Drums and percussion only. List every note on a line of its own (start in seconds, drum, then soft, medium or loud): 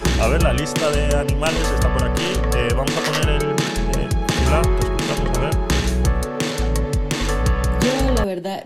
0.05 snare loud
0.05 closed hi-hat medium
0.14 kick medium
0.23 open hi-hat medium
0.40 kick loud
0.40 closed hi-hat loud
0.58 closed hi-hat medium
0.76 snare loud
0.76 closed hi-hat medium
0.85 snare soft
0.85 closed hi-hat soft
0.93 closed hi-hat medium
1.11 cross-stick soft
1.11 closed hi-hat medium
1.29 kick loud
1.29 closed hi-hat medium
1.46 snare loud
1.46 closed hi-hat medium
1.55 cross-stick soft
1.64 open hi-hat medium
1.82 kick loud
1.82 closed hi-hat medium
1.99 kick medium
1.99 closed hi-hat medium
2.17 snare loud
2.17 closed hi-hat loud
2.26 closed hi-hat soft
2.35 closed hi-hat medium
2.44 cross-stick medium
2.52 closed hi-hat medium
2.70 kick loud
2.70 closed hi-hat medium
2.88 snare loud
2.88 closed hi-hat medium
2.97 closed hi-hat soft
3.05 clap medium
3.05 open hi-hat medium
3.14 clap loud
3.23 kick loud
3.23 closed hi-hat medium
3.40 closed hi-hat medium
3.58 snare loud
3.58 closed hi-hat loud
3.67 snare soft
3.67 closed hi-hat soft
3.76 closed hi-hat medium
3.93 cross-stick soft
3.93 closed hi-hat medium
4.11 kick loud
4.11 closed hi-hat medium
4.29 snare loud
4.29 closed hi-hat medium
4.38 cross-stick soft
4.46 open hi-hat medium
4.64 kick loud
4.64 closed hi-hat medium
4.82 kick medium
4.82 closed hi-hat medium
4.99 snare loud
4.99 closed hi-hat medium
5.08 closed hi-hat soft
5.17 closed hi-hat medium
5.26 cross-stick medium
5.34 closed hi-hat medium
5.52 kick loud
5.52 closed hi-hat medium
5.70 snare loud
5.70 closed hi-hat medium
5.79 kick medium
5.87 open hi-hat medium
6.05 kick loud
6.05 closed hi-hat medium
6.23 closed hi-hat medium
6.40 snare loud
6.40 closed hi-hat medium
6.49 snare soft
6.49 closed hi-hat soft
6.58 closed hi-hat medium
6.76 cross-stick soft
6.76 closed hi-hat medium
6.93 kick loud
6.93 closed hi-hat medium
7.11 snare loud
7.11 closed hi-hat medium
7.20 cross-stick soft
7.29 open hi-hat medium
7.46 kick loud
7.46 closed hi-hat medium
7.64 kick medium
7.64 closed hi-hat medium
7.82 snare loud
7.82 closed hi-hat medium
7.91 closed hi-hat soft
7.99 closed hi-hat medium
8.08 cross-stick medium
8.17 closed hi-hat medium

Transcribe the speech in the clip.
A ver, la lista de animales está por aquí. Eh, vamos a poner el eh, Azulá. Te escuchamos, a ver. Yo, la verdad,